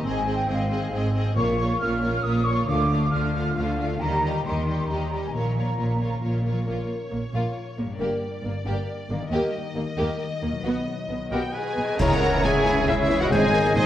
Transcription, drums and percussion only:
12.00 concert bass drum medium
12.00 snare medium
12.00 crash medium
12.12 snare medium
12.23 snare medium
12.44 concert bass drum medium
12.44 snare medium
12.66 snare medium
12.88 concert bass drum medium
13.10 snare medium
13.31 concert bass drum medium
13.31 snare medium
13.54 snare medium
13.65 snare medium
13.76 concert bass drum medium
13.76 snare medium

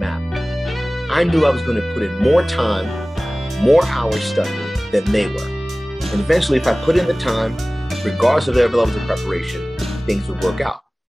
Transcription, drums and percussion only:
3.17 kick loud
3.17 closed hi-hat medium
3.50 closed hi-hat medium
3.81 snare soft
3.81 closed hi-hat soft
4.12 snare loud
4.12 closed hi-hat medium
4.44 closed hi-hat soft
4.75 kick medium
4.75 closed hi-hat medium
5.06 kick medium
5.06 closed hi-hat medium
5.38 closed hi-hat medium
5.69 closed hi-hat medium
6.01 snare medium
6.01 closed hi-hat medium
6.32 closed hi-hat medium
6.63 closed hi-hat medium
6.96 kick medium
6.96 closed hi-hat medium
7.28 closed hi-hat medium
7.59 closed hi-hat medium
7.90 snare loud
7.90 closed hi-hat medium
8.22 closed hi-hat medium
8.53 kick medium
8.53 closed hi-hat medium
8.85 kick medium
8.85 closed hi-hat medium
9.16 closed hi-hat medium
9.48 closed hi-hat soft
9.79 snare medium
9.79 closed hi-hat medium
10.09 closed hi-hat medium
10.41 closed hi-hat medium

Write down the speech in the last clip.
matter. I knew I was going to put in more time, more hours studying than they were. And eventually, if I put in the time, regardless of their levels of preparation, things would work out.